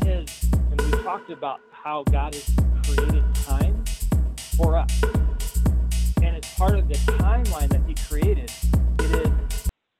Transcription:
0.02 kick, shaker
0.27 open hi-hat, shaker
0.42 sub bass A#1, shaker
0.53 kick, shaker
0.79 cross-stick, open hi-hat, shaker
0.93 cross-stick, shaker
2.07 sub bass A#1, kick, shaker
2.33 open hi-hat
2.47 sub bass A#1, shaker
2.58 kick, shaker
2.84 open hi-hat
2.98 cross-stick, shaker
3.09 kick, shaker
3.35 open hi-hat, shaker
3.42 shaker
3.49 sub bass A#1, shaker
3.61 sub bass F1, kick, shaker
3.86 open hi-hat, shaker
4.01 sub bass F1, shaker
4.12 kick, shaker
4.38 open hi-hat
4.52 sub bass A#1, shaker
4.63 kick, shaker
4.89 open hi-hat
5.03 cross-stick, shaker
5.15 sub bass F1, kick, shaker
5.40 open hi-hat, shaker
5.47 shaker
5.54 sub bass A#1, shaker
5.66 kick, shaker
5.92 open hi-hat, shaker
6.06 shaker
6.17 sub bass A#1, kick, shaker
6.43 open hi-hat
6.57 sub bass A#1, shaker
6.68 kick, shaker
6.94 open hi-hat
7.08 cross-stick, shaker
7.20 kick, shaker
7.45 open hi-hat, shaker
7.52 shaker
7.60 sub bass A#1, shaker
7.71 sub bass F1, kick, shaker
7.97 open hi-hat, shaker
8.11 sub bass F1, shaker
8.22 kick, shaker
8.48 open hi-hat, shaker
8.62 sub bass A#1, shaker
8.74 kick, shaker
8.99 cross-stick, open hi-hat
9.13 cross-stick, shaker
9.25 sub bass F1, kick, shaker
9.51 open hi-hat, shaker
9.58 shaker
9.65 sub bass A#1, shaker

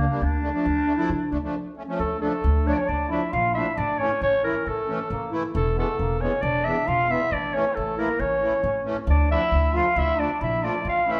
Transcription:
Already playing: clarinet A#3
0.10 accordion G3 A#3 D4
0.22 upright bass D2, clarinet D4
0.43 accordion A3 D4
0.54 accordion F3 A3 D4
0.66 upright bass D2
0.86 accordion A3 D4
0.97 accordion F3 A3 E4
1.10 upright bass D3
1.31 upright bass D2, accordion A3 D4
1.43 accordion F3 A3 D4
1.77 accordion A3 C#4
1.88 accordion F3 A3 C#4
1.98 upright bass D2, trombone A3, clarinet A4
2.19 accordion F3 A3 D4, trombone A3, clarinet A4
2.44 upright bass D2
2.66 accordion F3 A3 D4, clarinet C#5
2.73 clarinet D5
2.77 trombone C#4, clarinet C#5
2.86 upright bass D2, trombone D4, clarinet D5
3.09 accordion F3 A3 D4, trombone E4, clarinet E5
3.31 upright bass A#1, trombone F4, clarinet F5
3.54 accordion F3 A3 D4, trombone E4, clarinet E5
3.76 upright bass A1, trombone D4, clarinet D5
3.99 accordion E3 A3 C#4, trombone C#4, clarinet C#5
4.21 upright bass A1, trombone C#4, clarinet C#5
4.43 accordion E3 A3 E4, clarinet A#4
4.66 upright bass A1, trombone A3, clarinet A4
4.88 accordion E3 A3 C#4
5.10 upright bass A1, trombone A#3
5.31 accordion E3 A3 E4
5.54 upright bass E1, trombone A3, clarinet A4
5.76 accordion E3 G#3 B3, trombone A3, clarinet A4
5.99 upright bass E1, trombone A#3
6.21 accordion E3 G#3 B3, trombone C#4, clarinet C#5
6.42 upright bass E1, trombone D4, clarinet D5
6.65 accordion E3 G#3 B3, clarinet E5
6.87 upright bass E1, trombone F4, clarinet F5
7.09 accordion E3 G#3 B3, trombone E4, clarinet E5
7.31 upright bass A1, trombone D4, clarinet D5
7.54 accordion E3 A3 C#4, trombone C#4, clarinet C#5
7.75 upright bass A1, trombone A3, clarinet A4
7.98 accordion E3 A3 E4, trombone A#3, clarinet A#4
8.19 upright bass A1, trombone C#4, clarinet C#5
8.42 accordion E3 A3 E4
8.63 upright bass A1, trombone C#4
8.84 accordion E3 A3 C#4
9.07 upright bass D2, trombone D4, clarinet D5
9.29 accordion F3 A3 D4, trombone E4, clarinet E5
9.52 upright bass D2
9.74 accordion F3 A3 F4, trombone F4, clarinet F5
9.96 upright bass D2, trombone E4, clarinet E5
10.18 accordion F3 A3 D4, trombone D4, clarinet D5
10.41 upright bass A#1, trombone E4, clarinet E5
10.63 accordion F3 A3 F4, trombone D4, clarinet D5
10.84 upright bass A1, trombone F4
10.89 clarinet F5
11.06 accordion E3 A3 C#4, trombone E4
11.11 clarinet E5

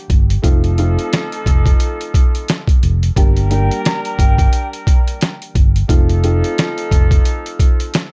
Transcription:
Already playing: upright piano G3 A#3 D4 G4
0.10 fingered electric bass G1, kick, closed hi-hat
0.30 closed hi-hat
0.42 fingered electric bass F1, horn section F3 D#4 A4, upright piano A3 C4 D#4 F4, kick, closed hi-hat
0.64 closed hi-hat
0.78 upright piano A3 C4 D#4 F4, closed hi-hat
0.99 closed hi-hat
1.13 snare, closed hi-hat
1.32 closed hi-hat
1.46 fingered electric bass F1, kick, closed hi-hat
1.66 kick, closed hi-hat
1.80 closed hi-hat
2.01 closed hi-hat
2.14 kick, closed hi-hat
2.35 closed hi-hat
2.48 snare, closed hi-hat
2.68 kick, closed hi-hat
2.83 fingered electric bass F1, closed hi-hat
3.03 closed hi-hat
3.16 fingered electric bass G1, upright piano G3 A#3 D4 G4, horn section G3 D4 A#4, kick, closed hi-hat
3.37 closed hi-hat
3.50 upright piano G3 A#3 D4 G4, flute G5, closed hi-hat
3.71 closed hi-hat
3.85 flute A#5, snare, closed hi-hat
4.05 flute A#5, closed hi-hat
4.18 fingered electric bass G1, flute G5, kick, closed hi-hat
4.38 kick, closed hi-hat
4.53 closed hi-hat
4.73 closed hi-hat
4.87 kick, closed hi-hat
5.08 closed hi-hat
5.21 snare, closed hi-hat
5.42 closed hi-hat
5.55 fingered electric bass G1, kick, closed hi-hat
5.76 closed hi-hat
5.88 fingered electric bass F1, horn section F3 D#4 A4, upright piano A3 C4 D#4 F4, kick, closed hi-hat
6.09 closed hi-hat
6.23 upright piano A3 C4 D#4 F4, closed hi-hat
6.44 closed hi-hat
6.58 snare, closed hi-hat
6.78 closed hi-hat
6.91 fingered electric bass F1, kick, closed hi-hat
7.11 kick, closed hi-hat
7.25 closed hi-hat
7.46 closed hi-hat
7.59 kick, closed hi-hat
7.80 closed hi-hat
7.94 snare, closed hi-hat

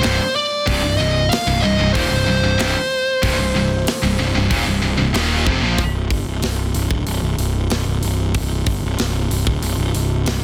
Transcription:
Already playing: lead electric guitar C5
0.03 picked electric bass C1, distorted electric guitar C2 G2, snare, open hi-hat
0.35 lead electric guitar D5
0.67 picked electric bass C1, distorted electric guitar C2 G2, kick, open hi-hat
0.84 picked electric bass C1, distorted electric guitar C2 G2
0.97 picked electric bass C1, distorted electric guitar C2 G2, lead electric guitar D#5
1.29 lead electric guitar F5, snare, open hi-hat
1.47 picked electric bass C1, distorted electric guitar C2 G2
1.61 picked electric bass C1, distorted electric guitar C2 G2, lead electric guitar D#5
1.79 picked electric bass C1, distorted electric guitar C2 G2
1.93 picked electric bass D#1, distorted electric guitar D#2 A#2, lead electric guitar C5, kick, open hi-hat
2.10 picked electric bass C1, distorted electric guitar C2 G2
2.27 picked electric bass C1, distorted electric guitar C2 G2
2.43 picked electric bass C1, distorted electric guitar C2 G2
2.58 picked electric bass C1, distorted electric guitar C2 G2, snare, open hi-hat
3.22 picked electric bass C1, distorted electric guitar C2 G2, kick, open hi-hat
3.38 picked electric bass C1, distorted electric guitar C2 G2
3.54 picked electric bass C1, distorted electric guitar C2 G2
3.87 snare, open hi-hat
4.02 picked electric bass C1, distorted electric guitar C2 G2
4.18 picked electric bass C1, distorted electric guitar C2 G2
4.34 picked electric bass C1, distorted electric guitar C2 G2
4.50 picked electric bass D#1, distorted electric guitar D#2 A#2, kick, open hi-hat
4.66 picked electric bass C1, distorted electric guitar C2 G2
4.82 picked electric bass C1, distorted electric guitar C2 G2
4.98 picked electric bass C1, distorted electric guitar C2 G2
5.13 picked electric bass D#1, distorted electric guitar D#2 A#2 D#3, snare, open hi-hat
5.45 picked electric bass F1, distorted electric guitar F2 C3, kick
5.61 picked electric bass A#1, distorted electric guitar A#2 F3
5.78 picked electric bass C1, kick, open hi-hat
6.10 picked electric bass G1, kick, open hi-hat
6.26 picked electric bass C1
6.42 picked electric bass C1, snare, open hi-hat
6.74 picked electric bass C1, open hi-hat
6.91 picked electric bass D1, kick
7.07 picked electric bass C1, open hi-hat
7.22 picked electric bass C1
7.37 picked electric bass C1, open hi-hat
7.70 picked electric bass C1, snare, open hi-hat
7.86 picked electric bass C1
8.03 picked electric bass C1, open hi-hat
8.35 picked electric bass C1, kick, open hi-hat
8.66 picked electric bass G1, kick, open hi-hat
8.84 picked electric bass C1
8.99 picked electric bass C1, snare, open hi-hat
9.31 picked electric bass C1, open hi-hat
9.47 picked electric bass D1, kick
9.62 picked electric bass C1, open hi-hat
9.78 picked electric bass C1
9.94 picked electric bass C1, open hi-hat
10.26 picked electric bass C1, snare, open hi-hat

